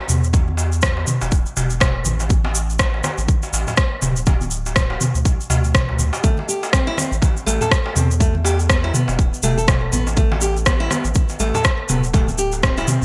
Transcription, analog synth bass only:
0.09 1.05 E2 medium
1.22 1.30 E1 medium
1.32 1.44 D1 medium
1.57 2.03 E1 loud
2.06 3.01 A1 medium
3.18 3.27 A1 loud
3.53 3.65 A1 medium
4.02 4.98 D1 medium
5.15 5.24 D2 loud
5.25 5.38 C2 medium
5.50 5.74 D2 loud
5.75 5.91 A1 medium
5.89 5.98 D2 medium
5.99 6.11 D2 medium
7.12 7.20 A1 loud
7.47 7.59 A1 medium
7.96 8.92 E2 medium
9.09 9.17 E1 loud
9.19 9.31 D1 medium
9.43 9.90 E1 loud
9.92 10.88 A1 medium
11.05 11.14 A1 medium
11.40 11.52 A1 loud
11.89 12.85 D1 medium

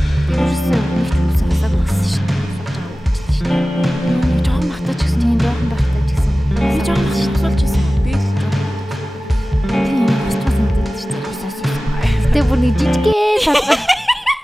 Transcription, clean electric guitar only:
0.29 3.39 F3 medium
0.33 3.41 C4 medium
0.38 3.44 D4 medium
3.41 6.14 F3 medium
3.45 6.16 C4 medium
3.50 6.18 D4 loud
6.51 9.62 G3 medium
6.56 9.64 A#3 medium
6.61 9.67 C#4 medium
9.64 12.37 G3 medium
9.69 12.39 A#3 medium
9.73 12.42 C#4 loud
12.76 13.12 F3 medium
12.81 13.12 C4 medium
12.85 13.12 D4 loud

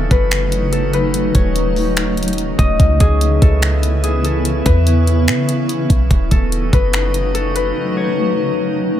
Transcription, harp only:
0.00 0.72 A4 medium
0.11 0.93 B4 medium
0.72 2.92 A4 medium
0.94 2.98 B4 medium
1.35 3.26 C#5 medium
2.58 4.37 D#5 medium
3.00 3.48 G#4 medium
3.42 4.09 A4 medium
4.03 4.31 G#4 medium
4.25 6.31 A4 medium
4.66 6.70 B4 medium
6.31 7.34 A4 medium
6.73 7.55 B4 medium
7.35 8.99 A4 loud
7.55 8.99 B4 medium
7.97 8.99 C#5 medium

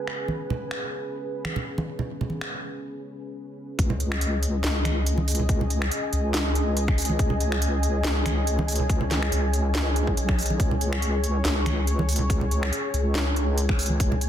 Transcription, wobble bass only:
3.79 4.62 C#2 loud
4.64 5.90 C#2 loud
6.13 7.18 C#2 loud
7.19 8.03 C#2 loud
8.05 9.31 C#2 loud
9.32 10.16 C#2 loud
10.18 10.59 B1 loud
10.60 11.43 C#2 loud
11.45 12.71 C#2 loud
12.94 13.99 C#2 loud
14.00 14.28 C#2 loud

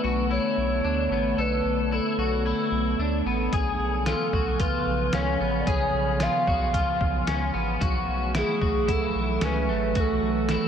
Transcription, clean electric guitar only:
0.04 0.30 F#4 medium
0.31 0.85 E4 medium
0.84 1.11 D4 medium
1.12 1.39 B3 medium
1.38 1.92 A4 medium
1.92 2.18 E4 medium
2.19 2.45 F#4 medium
2.46 2.99 E4 medium
3.00 3.26 D4 medium
3.26 3.53 B3 medium
3.53 4.06 G#4 medium
4.06 4.33 F4 medium
4.33 4.60 F#4 medium
4.60 5.13 F4 medium
5.14 5.40 C#4 medium
5.40 5.67 B3 medium
5.67 6.20 G#4 medium
6.20 6.47 F4 medium
6.47 6.73 F#4 medium
6.74 7.27 F4 medium
7.27 7.53 C#4 medium
7.54 7.81 B3 medium
7.81 8.34 F#4 medium
8.35 8.61 E4 medium
8.62 8.88 F#4 medium
8.88 9.42 E4 medium
9.42 9.69 C#4 medium
9.69 9.96 A3 medium
9.96 10.49 F#4 medium
10.49 10.68 E4 medium

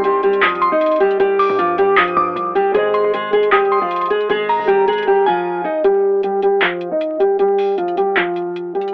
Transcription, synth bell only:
0.00 0.39 C6 medium
0.43 0.61 D#6 medium
0.62 0.80 C6 medium
1.39 1.94 D6 medium
1.97 2.16 D#6 medium
2.17 2.35 D6 medium
2.94 3.49 C6 medium
3.52 3.70 D#6 medium
3.72 3.90 C6 medium
4.49 5.23 A#5 medium
5.26 5.45 G#5 medium

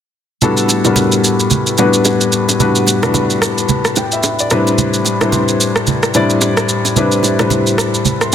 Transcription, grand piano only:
0.42 0.75 A2 medium
0.42 0.76 G3 medium
0.42 0.76 B3 medium
0.42 0.76 D4 medium
0.42 0.76 F#4 medium
0.42 0.76 A4 medium
0.85 1.60 A2 medium
0.85 1.60 G3 medium
0.85 1.61 B3 medium
0.85 1.61 D4 medium
0.85 1.61 F#4 medium
0.85 0.91 A#4 medium
0.93 1.64 B4 medium
1.78 2.45 A2 medium
1.78 2.45 G3 medium
1.78 2.46 B3 medium
1.78 2.46 D4 medium
1.78 2.46 F#4 medium
1.78 2.46 B4 medium
2.60 2.94 A2 medium
2.60 2.94 G3 medium
2.60 2.94 B3 medium
2.60 2.94 D4 medium
2.60 2.94 F#4 medium
2.60 2.94 B4 medium
3.03 3.79 A2 medium
3.03 3.79 G3 medium
3.03 3.79 B3 medium
3.03 3.79 D4 medium
3.03 3.79 F#4 medium
3.03 3.79 B4 medium
3.97 4.12 G5 medium
4.13 4.39 E5 medium
4.40 4.66 D5 medium
4.51 5.05 A2 medium
4.51 5.06 G3 medium
4.51 5.06 C4 medium
4.51 5.06 D4 medium
4.51 5.06 E4 medium
4.51 5.06 B4 loud
5.21 5.97 A2 medium
5.21 5.97 G3 medium
5.21 5.97 C4 medium
5.21 5.97 D4 medium
5.21 5.97 E4 medium
5.21 5.27 B4 medium
5.29 6.01 C5 medium
6.15 6.82 A2 medium
6.15 6.82 G3 medium
6.15 6.82 C4 medium
6.15 6.82 D4 medium
6.15 6.82 E4 medium
6.15 6.82 D5 medium
6.96 7.30 A2 medium
6.96 7.30 G3 medium
6.96 7.30 C4 medium
6.96 7.30 D4 medium
6.96 7.31 E4 medium
6.96 7.31 B4 medium
7.39 8.15 A2 medium
7.39 8.15 G3 medium
7.39 8.15 C4 medium
7.39 8.15 D4 medium
7.39 8.15 E4 medium
7.39 8.16 B4 medium
8.22 8.32 C6 medium

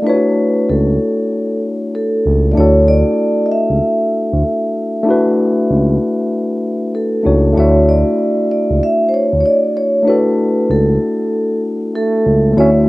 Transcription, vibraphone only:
0.07 0.71 B4 medium
0.70 1.59 A4 medium
1.95 2.48 A4 medium
2.52 2.57 D5 medium
2.57 2.89 C#5 medium
2.88 3.47 D5 medium
3.46 3.51 D#5 medium
3.52 6.91 E5 medium
6.95 7.59 A4 medium
7.58 7.89 C#5 medium
7.89 8.47 D5 medium
8.51 8.83 D5 medium
8.83 9.09 E5 medium
9.09 9.13 C5 medium
9.14 9.39 C#5 medium
9.40 9.45 C#5 medium
9.46 9.77 D5 medium
9.77 10.08 C#5 medium
10.08 10.71 B4 medium
10.71 11.60 A4 medium
11.95 12.53 A4 medium
12.58 12.72 C#5 medium

